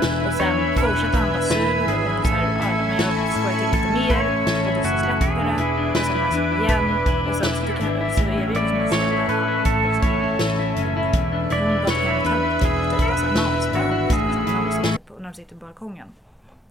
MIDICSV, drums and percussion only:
0, 0, Header, 1, 2, 480
1, 0, Start_track
1, 0, Key_signature, 3, "major"
1, 0, Tempo, 740741
1, 1456, Time_signature, 4, 2, 24, 8
1, 9699, End_track
2, 0, Start_track
2, 0, Title_t, "Drums"
2, 12, Note_on_c, 9, 42, 61
2, 13, Note_on_c, 9, 38, 102
2, 77, Note_off_c, 9, 42, 0
2, 78, Note_off_c, 9, 38, 0
2, 254, Note_on_c, 9, 42, 41
2, 319, Note_off_c, 9, 42, 0
2, 495, Note_on_c, 9, 36, 82
2, 495, Note_on_c, 9, 42, 68
2, 560, Note_off_c, 9, 36, 0
2, 560, Note_off_c, 9, 42, 0
2, 736, Note_on_c, 9, 36, 87
2, 737, Note_on_c, 9, 42, 49
2, 801, Note_off_c, 9, 36, 0
2, 802, Note_off_c, 9, 42, 0
2, 975, Note_on_c, 9, 38, 105
2, 975, Note_on_c, 9, 42, 63
2, 1039, Note_off_c, 9, 42, 0
2, 1040, Note_off_c, 9, 38, 0
2, 1218, Note_on_c, 9, 42, 48
2, 1282, Note_off_c, 9, 42, 0
2, 1456, Note_on_c, 9, 36, 97
2, 1457, Note_on_c, 9, 42, 66
2, 1521, Note_off_c, 9, 36, 0
2, 1522, Note_off_c, 9, 42, 0
2, 1695, Note_on_c, 9, 42, 47
2, 1759, Note_off_c, 9, 42, 0
2, 1936, Note_on_c, 9, 42, 60
2, 1937, Note_on_c, 9, 38, 104
2, 2000, Note_off_c, 9, 42, 0
2, 2002, Note_off_c, 9, 38, 0
2, 2177, Note_on_c, 9, 42, 41
2, 2242, Note_off_c, 9, 42, 0
2, 2415, Note_on_c, 9, 42, 66
2, 2416, Note_on_c, 9, 36, 80
2, 2480, Note_off_c, 9, 36, 0
2, 2480, Note_off_c, 9, 42, 0
2, 2656, Note_on_c, 9, 36, 85
2, 2656, Note_on_c, 9, 42, 48
2, 2721, Note_off_c, 9, 36, 0
2, 2721, Note_off_c, 9, 42, 0
2, 2895, Note_on_c, 9, 38, 98
2, 2895, Note_on_c, 9, 42, 59
2, 2959, Note_off_c, 9, 42, 0
2, 2960, Note_off_c, 9, 38, 0
2, 3136, Note_on_c, 9, 42, 45
2, 3201, Note_off_c, 9, 42, 0
2, 3375, Note_on_c, 9, 36, 91
2, 3375, Note_on_c, 9, 42, 68
2, 3440, Note_off_c, 9, 36, 0
2, 3440, Note_off_c, 9, 42, 0
2, 3613, Note_on_c, 9, 42, 46
2, 3678, Note_off_c, 9, 42, 0
2, 3853, Note_on_c, 9, 42, 58
2, 3854, Note_on_c, 9, 38, 104
2, 3918, Note_off_c, 9, 42, 0
2, 3919, Note_off_c, 9, 38, 0
2, 4095, Note_on_c, 9, 42, 42
2, 4160, Note_off_c, 9, 42, 0
2, 4331, Note_on_c, 9, 42, 69
2, 4334, Note_on_c, 9, 36, 80
2, 4396, Note_off_c, 9, 42, 0
2, 4399, Note_off_c, 9, 36, 0
2, 4575, Note_on_c, 9, 42, 48
2, 4576, Note_on_c, 9, 36, 88
2, 4640, Note_off_c, 9, 36, 0
2, 4640, Note_off_c, 9, 42, 0
2, 4813, Note_on_c, 9, 38, 100
2, 4813, Note_on_c, 9, 42, 63
2, 4878, Note_off_c, 9, 38, 0
2, 4878, Note_off_c, 9, 42, 0
2, 5057, Note_on_c, 9, 42, 44
2, 5121, Note_off_c, 9, 42, 0
2, 5296, Note_on_c, 9, 42, 70
2, 5297, Note_on_c, 9, 36, 95
2, 5360, Note_off_c, 9, 42, 0
2, 5361, Note_off_c, 9, 36, 0
2, 5537, Note_on_c, 9, 42, 47
2, 5602, Note_off_c, 9, 42, 0
2, 5777, Note_on_c, 9, 42, 60
2, 5778, Note_on_c, 9, 38, 103
2, 5841, Note_off_c, 9, 42, 0
2, 5843, Note_off_c, 9, 38, 0
2, 6017, Note_on_c, 9, 42, 38
2, 6082, Note_off_c, 9, 42, 0
2, 6252, Note_on_c, 9, 42, 67
2, 6256, Note_on_c, 9, 36, 81
2, 6317, Note_off_c, 9, 42, 0
2, 6320, Note_off_c, 9, 36, 0
2, 6494, Note_on_c, 9, 42, 48
2, 6496, Note_on_c, 9, 36, 84
2, 6559, Note_off_c, 9, 42, 0
2, 6561, Note_off_c, 9, 36, 0
2, 6734, Note_on_c, 9, 38, 98
2, 6734, Note_on_c, 9, 42, 62
2, 6798, Note_off_c, 9, 42, 0
2, 6799, Note_off_c, 9, 38, 0
2, 6975, Note_on_c, 9, 42, 46
2, 7039, Note_off_c, 9, 42, 0
2, 7213, Note_on_c, 9, 42, 71
2, 7216, Note_on_c, 9, 36, 99
2, 7278, Note_off_c, 9, 42, 0
2, 7280, Note_off_c, 9, 36, 0
2, 7452, Note_on_c, 9, 42, 46
2, 7517, Note_off_c, 9, 42, 0
2, 7692, Note_on_c, 9, 42, 63
2, 7693, Note_on_c, 9, 38, 106
2, 7756, Note_off_c, 9, 42, 0
2, 7758, Note_off_c, 9, 38, 0
2, 7934, Note_on_c, 9, 42, 39
2, 7998, Note_off_c, 9, 42, 0
2, 8172, Note_on_c, 9, 42, 68
2, 8175, Note_on_c, 9, 36, 84
2, 8236, Note_off_c, 9, 42, 0
2, 8240, Note_off_c, 9, 36, 0
2, 8415, Note_on_c, 9, 42, 47
2, 8417, Note_on_c, 9, 36, 85
2, 8480, Note_off_c, 9, 42, 0
2, 8482, Note_off_c, 9, 36, 0
2, 8653, Note_on_c, 9, 42, 60
2, 8654, Note_on_c, 9, 38, 103
2, 8718, Note_off_c, 9, 42, 0
2, 8719, Note_off_c, 9, 38, 0
2, 8897, Note_on_c, 9, 42, 48
2, 8962, Note_off_c, 9, 42, 0
2, 9136, Note_on_c, 9, 42, 66
2, 9137, Note_on_c, 9, 36, 101
2, 9200, Note_off_c, 9, 42, 0
2, 9201, Note_off_c, 9, 36, 0
2, 9375, Note_on_c, 9, 42, 48
2, 9439, Note_off_c, 9, 42, 0
2, 9612, Note_on_c, 9, 42, 61
2, 9614, Note_on_c, 9, 38, 101
2, 9677, Note_off_c, 9, 42, 0
2, 9679, Note_off_c, 9, 38, 0
2, 9699, End_track
0, 0, End_of_file